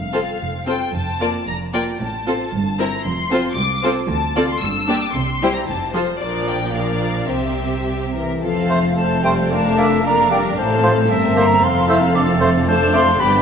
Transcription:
Already playing: double bass section F1, cello section F2, violin section F5
0.13 viola section C4 F4, violin section A4 C5
0.41 double bass section F1, cello section F2
0.66 viola section C4 F4, violin section A4 C5 G5
0.95 double bass section F1, cello section F2, violin section A5
1.20 viola section A#3 F4, violin section A#4 D5
1.47 double bass section F1, cello section F2, violin section A#5
1.72 viola section A#3 F4, violin section A#4 D5 G5
2.00 double bass section A1, cello section A2, violin section A5
2.26 viola section C4 F4, violin section A4 C5
2.53 double bass section G1, cello section G2
2.79 viola section C4 E4, violin section A#4 C5 A#5
3.04 double bass section F1, cello section F2, violin section C6
3.31 viola section C4 F4, violin section A4 C5
3.56 double bass section C2, cello section C2, violin section D6
3.83 viola section C4 F4, violin section A4 C5
4.09 double bass section D2, cello section D2, violin section A5
4.36 viola section C4 F4, violin section A4 D5
4.49 violin section C6
4.60 double bass section G1, cello section G2, violin section E6
4.88 viola section A#3 D4, violin section G4 D5
5.02 violin section D6
5.13 double bass section C2, cello section C3, violin section C6
5.42 viola section G3 E4, violin section G4 C5
5.54 violin section A#5
5.66 double bass section F1, cello section F2, violin section A5
5.93 viola section F3 F4, violin section A4 C5
6.20 double bass section A#1, cello section A#2, viola section F3 D4, violin section A#4 D5
6.47 violin section G5
6.74 viola section F3 D4, violin section A#4 D5 F5
7.28 double bass section C2, cello section C3, viola section C4 G4, violin section G4 C5 E5
7.85 violin section G4
8.14 french horn section E3, violin section A#4, flute section E5
8.41 double bass section F1, cello section F2, french horn section F3, viola section C4, violin section A4 F5, flute section F5
8.70 bassoon A3, oboe C5
8.96 french horn section A3, viola section C4, violin section A4 F5, clarinet C5, flute section A5
9.23 french horn section G3, bassoon A3, oboe C5, flute section G5
9.50 french horn section A3, viola section D4, violin section A#4 F5, clarinet D5, flute section A5
9.77 bassoon A#3, oboe D5, clarinet E5
10.03 french horn section A#3, viola section D4, violin section A#4 F5, clarinet D5, flute section A#5
10.31 french horn section G3, bassoon A#3, oboe D5, flute section G5
10.56 double bass section A1, cello section A2, french horn section A3, viola section C4, violin section A4 F5, clarinet C5, flute section A5
10.83 bassoon F3, oboe C5
11.09 double bass section G1, cello section G2, viola section C4, violin section A#4 E5, clarinet E5
11.35 french horn section A#3, bassoon A#3, oboe C5, flute section A#5
11.61 double bass section F1, cello section F2, french horn section C4, viola section C4, violin section A4 F5, clarinet F5, flute section C6
11.87 bassoon A3, french horn section E4, oboe C5, flute section E6
12.15 french horn section D4, clarinet A4, flute section D6
12.41 bassoon A3, oboe C5
12.67 french horn section A3, viola section D4, violin section A4 F5, clarinet C5, flute section A5
12.93 bassoon A3, french horn section C4, oboe D5, flute section C6
13.19 double bass section G1, cello section G2, french horn section B3, viola section D4, violin section G4 D5, clarinet B4, flute section B5

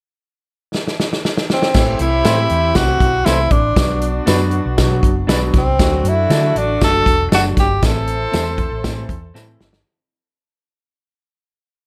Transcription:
0.74 snare
0.88 snare
1.00 snare
1.13 snare
1.25 snare
1.38 snare
1.50 tenor saxophone C4, snare
1.62 snare
1.74 fingered electric bass A1, grand piano E3 A3 C4 E4, horn section C4 E4 G4, kick, snare, crash, tambourine
1.99 fingered electric bass C2, tenor saxophone E4, closed hi-hat
2.24 fingered electric bass A2, grand piano E3 A3 C4 E4, clean electric guitar E4 A4 C5, snare, closed hi-hat, tambourine
2.49 fingered electric bass E2, closed hi-hat
2.75 fingered electric bass C2, grand piano E3 A3 C4 E4, tenor saxophone F#4, kick, snare, closed hi-hat, tambourine
3.00 fingered electric bass B1, kick, closed hi-hat
3.25 fingered electric bass C2, grand piano E3 A3 C4 E4, clean electric guitar E4 A4 C5, tenor saxophone E4, snare, closed hi-hat, tambourine
3.51 fingered electric bass A1, tenor saxophone D4, kick, closed hi-hat
3.76 fingered electric bass B1, grand piano F#3 B3 D4 F#4, horn section B3 D4 F#4, kick, snare, closed hi-hat, tambourine
4.01 closed hi-hat
4.26 fingered electric bass F#2, grand piano F#3 B3 D4 F#4, clean electric guitar D4 F#4 B4, snare, closed hi-hat, tambourine
4.51 closed hi-hat
4.65 fingered electric bass B1
4.77 fingered electric bass B2, grand piano F#3 B3 D4 F#4, kick, snare, closed hi-hat, tambourine
5.03 fingered electric bass F#1, kick, closed hi-hat
5.27 fingered electric bass B1, grand piano F#3 B3 D4 F#4, clean electric guitar D4 F#4 B4, snare, closed hi-hat, tambourine
5.54 fingered electric bass C2, kick, snare, closed hi-hat
5.58 tenor saxophone C4
5.79 fingered electric bass D2, grand piano F#3 A3 D4 F#4, horn section D4 F#4 A4, kick, snare, closed hi-hat, tambourine
6.04 fingered electric bass F#2, closed hi-hat
6.08 tenor saxophone E4
6.30 fingered electric bass D3, grand piano F#3 A3 D4 F#4, clean electric guitar D4 F#4 A4, snare, closed hi-hat, tambourine
6.55 fingered electric bass A1, tenor saxophone D4, closed hi-hat
6.81 fingered electric bass F#1, grand piano F#3 A3 D4 F#4, tenor saxophone A4, kick, snare, closed hi-hat, tambourine
7.06 fingered electric bass E1, kick, closed hi-hat
7.31 fingered electric bass F#1, grand piano F#3 A3 D4 F#4, clean electric guitar D4 F#4 A4, tenor saxophone F#4, snare, closed hi-hat, tambourine
7.57 fingered electric bass G1, tenor saxophone G4, kick, snare, closed hi-hat
7.82 fingered electric bass A1, grand piano E3 A3 C4 E4, horn section E4 A4 C5, tenor saxophone A4, kick, snare, closed hi-hat, tambourine
8.07 closed hi-hat
8.32 fingered electric bass E2, grand piano E3 A3 C4 E4, clean electric guitar C4 E4 A4, snare, closed hi-hat, tambourine
8.58 kick, closed hi-hat
8.72 fingered electric bass A1
8.83 fingered electric bass A2, grand piano E3 A3 C4 E4, kick, snare, closed hi-hat, tambourine
9.09 fingered electric bass E2, kick, closed hi-hat
9.34 fingered electric bass A2, grand piano E3 A3 C4 E4, clean electric guitar C4 E4 A4, snare, tambourine
9.60 fingered electric bass G1, snare
9.73 snare

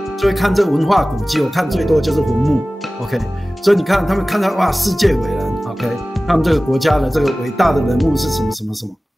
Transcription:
Already playing: felt piano G3 A#3 D4 F4 G4, flugelhorn G4
0.06 muted fingered electric bass stroke, shaker
0.23 fingered electric bass A1, shaker
0.46 flugelhorn A#4
0.60 flugelhorn G4, closed hi-hat, shaker
0.81 shaker
0.96 fingered electric bass G1, shaker
1.18 flugelhorn A#4, shaker
1.34 cross-stick, closed hi-hat, shaker
1.54 shaker
1.68 fingered electric bass F1, felt piano G3 C4
1.72 felt piano F4 E5, shaker
1.77 felt piano A4
2.08 flugelhorn A4, closed hi-hat, shaker
2.28 shaker
2.45 shaker
2.81 flugelhorn G4, cross-stick, closed hi-hat, shaker
3.02 muted fingered electric bass stroke, shaker
3.20 fingered electric bass F1, shaker
3.44 flugelhorn F4
3.57 closed hi-hat, shaker
3.77 shaker
3.93 fingered electric bass G1, shaker
4.15 shaker
4.30 cross-stick, closed hi-hat, shaker
4.51 shaker
4.68 fingered electric bass F1, shaker
4.89 shaker
5.01 fingered electric bass G1, felt piano G3 A#3, ambient pad A#3 G4 F5 A5, kick, closed hi-hat, shaker
5.05 felt piano D4 F4, flugelhorn A4
5.10 felt piano A4
5.23 shaker
5.40 shaker
5.62 shaker
5.77 cross-stick, closed hi-hat, shaker
5.81 flugelhorn G4
5.98 muted fingered electric bass stroke, shaker
6.15 fingered electric bass A1, kick, shaker
6.39 flugelhorn A#4
6.52 flugelhorn G4, kick, closed hi-hat, shaker
6.73 shaker
6.88 fingered electric bass G1, kick, shaker
7.10 flugelhorn F4, shaker
7.25 cross-stick, closed hi-hat, shaker
7.46 shaker
7.59 felt piano G3 C4
7.64 fingered electric bass F1, ambient pad F4 C5 E5, felt piano F4 E5, shaker
7.69 felt piano A4
8.00 flugelhorn A4, kick, closed hi-hat, shaker
8.20 shaker
8.36 shaker

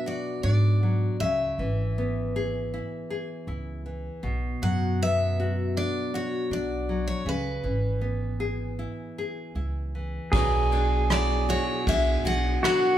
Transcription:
Already playing: nylon-string guitar B2 F#3 B3 D4
0.06 nylon-string guitar F#4, steel-string acoustic guitar D5
0.43 upright bass G#2, nylon-string guitar D4, steel-string acoustic guitar D5
0.83 nylon-string guitar F#3
1.20 upright bass C#2, nylon-string guitar C#3, steel-string acoustic guitar E5
1.58 upright bass G#1, nylon-string guitar E3
1.98 nylon-string guitar B3
2.36 nylon-string guitar G#4
2.74 nylon-string guitar E4
3.10 nylon-string guitar G#4
3.47 upright bass C#2, nylon-string guitar E4
3.86 nylon-string guitar E3
4.23 upright bass B1, nylon-string guitar B2
4.62 upright bass F#2, nylon-string guitar F#3, steel-string acoustic guitar F#5
5.02 nylon-string guitar B3, steel-string acoustic guitar E5
5.40 nylon-string guitar F#4
5.77 nylon-string guitar D4, steel-string acoustic guitar D5
6.14 nylon-string guitar F#4, steel-string acoustic guitar C#5
6.50 upright bass B1, nylon-string guitar D4, steel-string acoustic guitar D5
6.89 nylon-string guitar F#3
7.08 steel-string acoustic guitar C#5
7.25 upright bass C#2, nylon-string guitar C#3, steel-string acoustic guitar B4
7.63 upright bass G#1, nylon-string guitar E3
8.01 nylon-string guitar B3
8.40 nylon-string guitar G#4
8.79 nylon-string guitar E4
9.18 nylon-string guitar G#4
9.55 upright bass C#2, nylon-string guitar E4
9.95 nylon-string guitar E3
10.32 upright bass B1, nylon-string guitar B2, steel-string acoustic guitar F#3 D4, pedal steel guitar G#4, kick, ride
10.72 nylon-string guitar D4, ride
11.10 steel-string acoustic guitar F#3 D5, cross-stick, ride
11.49 nylon-string guitar F#4, steel-string acoustic guitar C#5, ride
11.87 upright bass B1, nylon-string guitar D4, steel-string acoustic guitar E5, kick, ride
12.24 upright bass B1, nylon-string guitar F#4, steel-string acoustic guitar F#5, ride
12.63 steel-string acoustic guitar F#3 F#5, nylon-string guitar D4, pedal steel guitar F#4, cross-stick, ride

